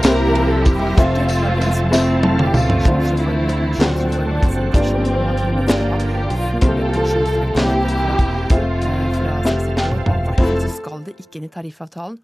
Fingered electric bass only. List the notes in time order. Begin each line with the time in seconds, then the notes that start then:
0.03 C2
0.66 E1
0.97 F1
2.54 C#2
2.85 D2
3.78 D2
4.42 F#1
4.74 G1
6.30 B1
6.62 C2
7.55 C2
8.18 E1
8.50 F1
10.06 E1
10.38 F1